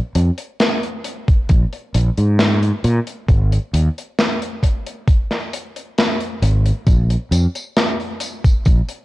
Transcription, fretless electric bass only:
0.15 F2
1.49 A#1
1.95 A#1
2.18 G#2
2.84 A#2
3.29 G#1
3.73 D#2
6.42 G#1
6.86 A#1
7.31 F2
8.66 A#1

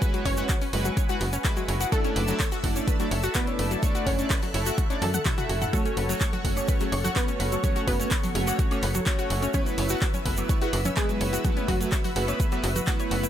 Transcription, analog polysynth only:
0.02 G#3 E4 F#4 B4
0.38 G#3 E4 F#4 B4
0.73 G#3 E4 F#4 B4
1.09 G#3 E4 F#4 B4
1.45 G#3 E4 F#4 B4
1.92 A3 D4 E4 D5
2.28 A3 D4 E4 D5
2.64 A3 D4 E4 D5
3.00 A3 D4 E4 D5
3.35 A3 D4 E4 D5
3.83 A3 D4 E4 D5
4.19 A3 D4 E4 D5
4.54 A3 E4 E5
4.90 A3 D4 E4 D5
5.26 A3 E4 E5
5.73 A3 C#4 F#4 C#5
6.09 A3 C#4 F#4 C#5
6.45 A3 C#4 F#4 C#5
6.81 A3 C#4 F#4 C#5
7.16 A3 C#4 F#4 C#5
7.64 A3 C#4 F#4 C#5
8.00 A3 C#4 F#4 C#5
8.35 A3 C#4 F#4 C#5
8.71 A3 C#4 F#4 C#5
9.07 A3 C#4 F#4 C#5
9.54 A3 E4 B4
9.90 A3 B3 E4 B4
10.26 A3 B3 E4 B4
10.62 A3 B3 E4 B4
10.97 E3 B3 E4 B4
11.45 A3 B3 E4 B4
11.81 A3 B3 E4 B4
12.16 A3 B3 E4 B4
12.52 A3 B3 E4 B4
12.88 A3 B3 E4 B4

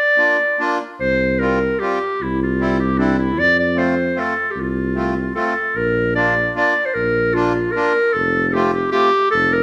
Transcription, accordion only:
0.17 A#3 D4 F4
0.59 A#3 D4 F4
1.40 G3 C4 F4
1.80 G3 C4 F4
2.59 G3 C4 E4
2.98 G3 C4 E4
3.75 A3 C4 F4
4.16 A3 C4 F4
4.95 A3 C4 F4
5.35 A3 C4 F4
6.16 A#3 D4 F4
6.55 A#3 D4 F4
7.34 A#3 D4 F4
7.75 A#3 D4 F4
8.53 A3 C4 F4
8.91 A3 C4 F4

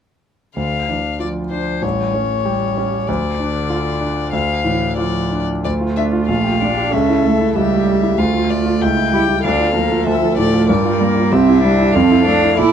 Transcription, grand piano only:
0.56 D2
0.88 D4
1.20 F4
1.51 D4
1.82 A1
2.14 C#4
2.46 G4
2.78 C#4
3.08 D2
3.39 D4
3.70 F4
4.01 D4
4.33 D2
4.64 A2
4.98 F4
5.32 D4
5.65 D2
5.81 F4
5.97 D4
6.13 F4
6.28 A#1
6.44 G4
6.62 D4
6.77 G4
6.93 C#2
7.09 E4
7.25 A3
7.40 E4
7.56 C#2
7.72 A3
7.87 C#3
8.02 E4
8.18 D2
8.34 F4
8.51 A3
8.66 F4
8.82 C#2
8.97 E4
9.13 G3
9.29 E4
9.44 D2
9.60 F4
9.75 F3
9.92 F4
10.06 D2
10.22 F3
10.38 A2
10.54 F4
10.69 G2
10.85 F4
11.00 G3
11.16 F4
11.32 C2
11.48 E4
11.65 G3
11.80 E4
11.95 F2
12.11 E4
12.27 A3
12.43 E4
12.59 A#2

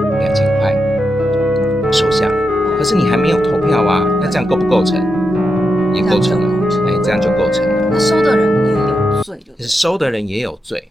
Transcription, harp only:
Already playing: C#2 G#2 G#3 C#4 E4 G#4 C#5
0.12 C#2
0.32 G#2
0.54 C#4
0.76 G#3
0.97 G#2
1.19 E4
1.40 C#4
1.61 G#3
1.83 C#2
2.05 C#3
2.27 D#4
2.49 F#4
2.71 D#4
2.93 F#3
3.17 D#4
3.40 F#3
3.62 C#2
3.84 C#3
4.06 D#4
4.28 F#4
4.49 D#4
4.71 F#3
4.92 D#4
5.14 F#3
5.35 C2
5.56 C3
5.78 D#4
5.98 G#3
6.19 C3
6.41 D#4
6.62 G#3
6.84 C3
7.06 C2
7.27 G#3
7.47 D#4
7.69 G#3
7.91 C3
8.12 D#4
8.33 G#3
8.55 C3
8.75 C#2
8.97 G#2
9.17 C#4

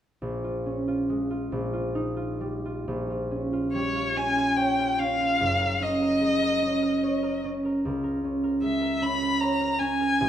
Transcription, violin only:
3.73 C#5
4.17 G#5
4.57 G5
4.99 F5
5.82 D#5
8.63 E5
9.02 B5
9.40 A#5
9.79 G#5

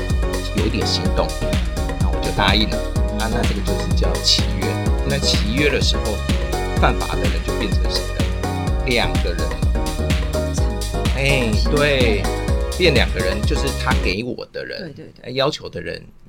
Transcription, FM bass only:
Already playing: F#1
0.22 F#1
0.58 F#2
0.81 F#2
1.05 D#1
1.41 D#1
1.77 D#1
2.13 D#1
2.37 D#1
2.72 D#1
2.96 G#1
3.32 G#1
3.67 G#1
4.03 G#1
4.39 G#2
4.62 G#2
4.86 C#2
5.22 C#2
5.58 C#2
5.94 C#2
6.29 C#2
6.53 F#1
6.77 F#1
7.13 F#1
7.48 F#1
7.84 F#1
8.19 F#2
8.43 F#2
8.67 D#1
9.03 D#1
9.39 D#1
9.75 D#1
9.99 D#2
10.34 D#2
10.58 G#1
10.94 G#1
11.29 G#1
11.65 G#1
12.00 G#2
12.24 G#1
12.48 C#2
12.84 C#2
13.19 C#2
13.56 C#2
13.91 C#2

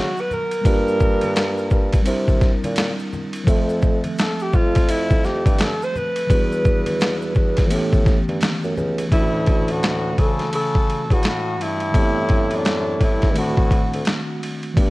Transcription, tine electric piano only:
Already playing: F#3 B3 F#4 D5
0.61 G3 A#3 D4
0.66 F4 G4
0.75 A#4
2.03 G3 C4 D4
2.08 E4 A#4
3.44 F3 A3 C4
3.50 A4 E5
6.27 E3 F#3 B3
6.32 G3 D4 F#4
7.67 E3 A3 B3
7.73 C#4 G4
9.09 E3 A3 C#4
9.14 E4
9.23 F#4
11.91 E3 A3 B3
11.96 C4 G4
13.32 D#3 A3 C4
13.37 D4 F#4
14.74 E3 A3 B3
14.79 D4 G4

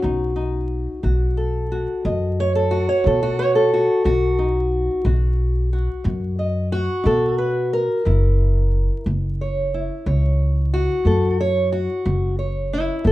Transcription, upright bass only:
0.04 B1
1.03 B1
2.05 F#2
3.06 B2
4.05 B1
5.05 B1
6.05 F#2
7.05 B2
8.06 F#1
9.06 F#1
10.06 C#2
11.05 F#2
12.06 F#1
13.05 F#1

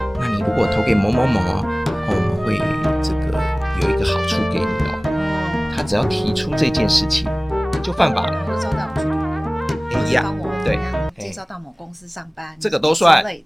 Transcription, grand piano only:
Already playing: G3 G4 A#4
0.40 A3 A4 C5
0.65 A3 A4 C5
1.14 D#3 D#4 D#5
1.63 A#3 A#4
2.12 F#3 F#4 G#4
2.60 D#3 D#4 D#5
2.84 D#3 D#4 D#5
3.34 D#3 D#4 D#5
3.82 G3 G4 A#4
4.31 A3 A4 C5
4.56 A3 A4 C5
5.05 D#3 D#4 D#5
5.53 A#3 A#4
6.03 F#3 F#4 G#4
6.52 D#3 D#4 D#5
6.76 D#3 D#4 D#5
7.26 D#3 D#4 D#5
7.50 G3 G4 A#4
7.98 A3 A4 C5
8.23 D#3 D#4 D#5
8.47 A3 A4 C5
8.96 D#3 D#4 D#5
9.45 A#3 A#4
9.95 D#3 D#4 D#5
10.44 F#3 F#4 G#4
10.93 D#3 D#4 D#5

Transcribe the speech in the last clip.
那你如果投给某某某啊，嗯、哦，我们会这个有一个好处给你哦。哦，他只要提出这件事情，就犯法了。然后说招待我去旅游。或者帮我怎么样介绍到某公司上班，这个都算。